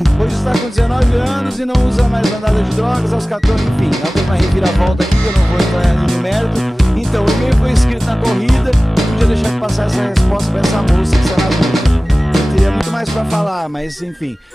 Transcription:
<<
  \new Staff \with { instrumentName = "Picked electric bass" } { \clef bass \time 7/8 \key b \phrygian \tempo 4 = 125 g,,8 g,,8 r8 fis,,8 fis,,8 g,8 r8 | c,8 c,8 r8 b,,8 b,,8 a,,8 r8 | g,,8 g,,8 r8 fis,,8 fis,,8 g,8 r8 | b,,16 r16 a,,4 d,8 b,16 r16 a,,8 b,16 r16 |
b,,16 r16 a,,4 d,8 b,16 r16 a,,8 b,16 r16 | b,,16 r16 a,,4 dis,8 b,16 r16 a,,8 b,16 r16 | b,,16 r16 a,,4 dis,8 b,16 r16 a,,8 b,16 r16 | e,16 r16 d,4 g,8 e16 r16 d,8 e16 r16 | }
  \new DrumStaff \with { instrumentName = "Drums" } \drummode { \time 7/8 <hh bd>8 hh8 <hh sn>8 <hh bd>8 <hh bd>8 hh8 hh8 | <hh bd>8 <hh bd>8 <hh sn>8 <hh bd>8 hh8 hh8 hh8 | <bd sn>16 sn16 tommh16 tommh16 sn16 sn16 sn16 toml16 <bd sn>16 bd16 sn16 bd16 tomfh16 sn16 | <cymc bd>8 <hh bd>8 <hh sn>8 <hh bd>8 hh8 hh8 hh8 |
<hh bd>8 hh8 <hh sn>8 <hh bd>8 <hh bd>8 hh8 <hh sn>8 | <hh bd>8 <hh bd>8 <hh sn>8 <hh bd>8 hh8 hh8 hh8 | <hh bd>8 hh8 <hh sn>8 <hh bd>8 <bd sn>16 sn16 sn16 sn16 sn16 sn16 | <hh bd>8 <hh bd>8 <hh sn>8 <hh bd>8 hh8 <hh sn>8 hh8 | }
>>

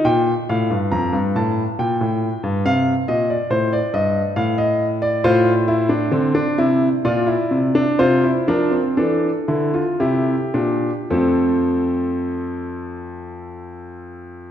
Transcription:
<<
  \new Staff \with { instrumentName = "Grand piano" } { \time 3/4 \key bes \major \tempo 4 = 66 << { g''8 f''8 bes''8 a''8 g''4 | f''8 ees''16 d''16 c''16 d''16 ees''8 f''16 ees''8 d''16 | \key f \major c''2 d''4 | c''8 bes'8 a'4 g'4 |
<f a a'>2. | } \\ { r2. | r2. | f'8 e'16 d'16 c'16 d'16 e'8 f'16 e'8 d'16 | f'16 e'16 d'16 c'16 d'8 e'16 f'16 e'8 d'8 |
c'2. | } >> }
  \new Staff \with { instrumentName = "Grand piano" } { \clef bass \time 3/4 \key bes \major bes,8 a,16 g,16 f,16 g,16 a,8 bes,16 a,8 g,16 | c8 bes,8 a,8 g,8 a,4 | \key f \major a,4 d8 c8 bes,8 c8 | c8 f8 e8 d8 c8 bes,8 |
f,2. | }
>>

